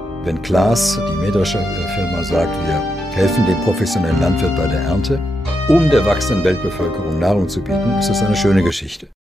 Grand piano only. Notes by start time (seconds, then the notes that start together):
Already playing: C3 D#4 G4 C5 D#5 G5
0.52 G3
2.31 D4 G4 A#4
3.21 A#3 D4 G4
4.10 C3
5.90 D#4 G4 C5
6.79 D#4 G4 C5
7.69 G3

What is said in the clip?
Wenn Klaas, die mähdrescher Firma, sagt, wir helfen dem professionellen Landwirt bei der Ernte, um der wachsenden Weltbevölkerung Nahrung zu bieten, ist das eine schöne Geschichte.